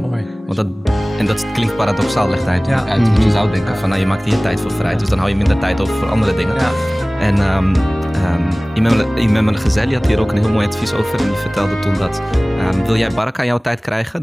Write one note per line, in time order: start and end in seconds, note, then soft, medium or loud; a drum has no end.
0.00 0.83 F3 medium
0.00 0.83 G3 soft
0.00 0.84 C#4 medium
0.85 2.02 G#1 loud
0.85 1.98 G#2 medium
0.85 2.01 G#3 medium
0.85 2.02 G#3 medium
0.85 2.00 C4 medium
0.85 2.02 C4 medium
0.85 2.02 D#4 medium
0.85 2.00 D#4 medium
0.85 2.03 G#4 medium
0.85 2.00 C5 medium
0.85 2.02 G5 medium
0.85 kick loud
0.85 crash loud
1.26 1.63 G#4 loud
1.26 closed hi-hat soft
1.63 2.03 A#4 loud
1.63 snare soft
1.63 closed hi-hat soft
2.00 2.37 C2 loud
2.00 3.13 C3 medium
2.00 3.16 A#3 medium
2.00 3.17 A#3 medium
2.00 3.14 C4 medium
2.00 3.17 C#4 medium
2.00 2.08 D#4 medium
2.00 3.17 E4 medium
2.00 2.42 E4 medium
2.00 3.17 G4 medium
2.00 3.18 G4 medium
2.00 3.15 C5 medium
2.00 snare loud
2.00 clap medium
2.00 closed hi-hat medium
2.05 3.20 E4 medium
2.05 2.80 G4 medium
2.05 2.42 C5 loud
2.40 2.75 F1 medium
2.40 2.80 E4 medium
2.40 closed hi-hat medium
2.78 3.13 G1 medium
2.78 3.18 G4 loud
2.78 closed hi-hat soft
3.15 4.27 G#1 medium
3.15 4.27 G#2 medium
3.15 4.31 G#3 medium
3.15 4.29 C4 medium
3.15 4.31 C4 medium
3.15 4.29 D#4 medium
3.15 4.30 D#4 medium
3.15 4.31 F4 medium
3.15 4.32 F4 medium
3.15 4.32 G#4 medium
3.15 4.31 C5 medium
3.15 kick loud
3.15 closed hi-hat medium
3.19 4.29 C4 medium
3.19 4.29 D#4 medium
3.19 3.54 G#4 loud
3.55 3.95 F4 medium
3.55 closed hi-hat soft
3.93 4.31 F4 medium
3.93 closed hi-hat soft
4.30 4.66 G#1 loud
4.30 5.42 G#2 medium
4.30 5.45 A3 medium
4.30 4.37 A3 medium
4.30 5.46 C4 medium
4.30 5.46 D#4 medium
4.30 5.44 D#4 medium
4.30 5.46 F#4 medium
4.30 5.47 F#4 medium
4.30 5.45 G#4 medium
4.30 5.46 G#4 medium
4.30 snare loud
4.30 clap medium
4.30 closed hi-hat medium
4.35 5.44 C4 medium
4.35 5.49 C4 medium
4.35 5.44 D#4 medium
4.35 5.15 G#4 medium
4.70 5.05 A1 medium
4.70 closed hi-hat medium
5.07 5.43 C2 medium
5.07 kick medium
5.07 closed hi-hat soft
5.42 6.57 C#2 loud
5.42 6.56 C#3 medium
5.42 7.69 A#3 medium
5.42 7.71 A#3 medium
5.42 7.70 C#4 medium
5.42 7.71 C#4 medium
5.42 5.52 D#4 medium
5.42 7.71 E4 medium
5.42 7.71 A#4 medium
5.42 kick loud
5.46 7.71 G#3 medium
5.46 7.72 G#4 medium
5.46 7.73 A#4 medium
5.46 closed hi-hat medium
5.52 7.74 E4 medium
5.85 6.22 G#4 loud
5.85 closed hi-hat medium
6.23 6.62 A#4 loud
6.23 snare soft
6.23 closed hi-hat soft
6.60 6.96 E2 loud
6.60 7.00 C5 loud
6.60 snare loud
6.60 clap medium
6.60 closed hi-hat medium
6.98 7.34 C2 medium
6.98 7.38 E4 loud
6.98 closed hi-hat medium
7.37 7.72 C#2 medium
7.37 7.75 G#4 medium
7.37 closed hi-hat medium
7.74 8.86 D#2 loud
7.74 8.86 D#3 medium
7.74 8.89 G3 medium
7.74 8.88 A#3 medium
7.74 8.89 A#3 medium
7.74 8.87 A#3 medium
7.74 8.89 C#4 medium
7.74 8.90 C#4 medium
7.74 8.87 C#4 medium
7.74 8.90 D#4 medium
7.74 8.91 D#4 medium
7.74 8.91 G4 medium
7.74 8.12 G4 loud
7.74 8.89 A#4 medium
7.74 8.91 A#4 medium
7.74 kick loud
7.74 closed hi-hat medium
8.14 8.52 D#4 medium
8.14 closed hi-hat soft
8.51 8.91 G4 loud
8.51 snare soft
8.51 closed hi-hat soft
8.89 9.25 C2 loud
8.89 10.02 C3 medium
8.89 10.05 G3 medium
8.89 10.04 A#3 medium
8.89 10.05 A#3 medium
8.89 10.02 C4 medium
8.89 10.00 C4 medium
8.89 10.05 E4 medium
8.89 10.02 E4 medium
8.89 10.06 G4 medium
8.89 10.02 G4 medium
8.89 8.96 A4 medium
8.89 9.77 C5 medium
8.89 snare loud
8.89 clap medium
8.89 closed hi-hat medium
8.93 10.06 A#4 medium
8.93 10.08 A#4 medium
9.28 9.63 F1 medium
9.28 closed hi-hat medium
9.65 10.01 G1 medium
9.65 kick medium
9.65 closed hi-hat soft
10.01 11.15 F1 loud
10.01 12.29 G#3 medium
10.01 12.28 C4 medium
10.01 12.29 C4 medium
10.01 12.29 D#4 medium
10.01 12.29 F4 medium
10.01 12.30 F4 medium
10.01 12.30 C5 medium
10.01 kick loud
10.01 closed hi-hat medium
10.06 12.31 G#3 medium
10.06 12.32 C5 medium
10.43 10.79 G#4 medium
10.43 closed hi-hat soft
10.81 11.20 A#4 loud
10.81 snare soft
10.81 closed hi-hat soft
11.18 11.54 G#1 loud
11.18 11.58 C5 loud
11.18 snare loud
11.18 clap medium
11.18 closed hi-hat medium
11.57 11.92 G1 medium
11.57 11.96 D#4 loud
11.57 closed hi-hat medium
11.95 12.31 G#1 medium
11.95 12.35 G4 medium
11.95 closed hi-hat soft
12.31 13.19 A#1 loud
12.31 13.19 A#2 medium
12.31 13.19 G#3 medium
12.31 13.19 A#3 medium
12.31 13.19 C#4 medium
12.31 13.19 F4 medium
12.31 12.73 F4 medium
12.31 12.40 G#4 medium
12.31 kick loud
12.31 closed hi-hat medium
12.35 13.19 C#4 medium
12.35 12.73 G#4 loud
12.35 13.19 G#4 medium
12.35 13.19 A#4 medium
12.41 13.19 A#4 medium
12.73 13.09 F4 medium
12.73 closed hi-hat medium
13.10 13.19 F4 medium
13.10 closed hi-hat soft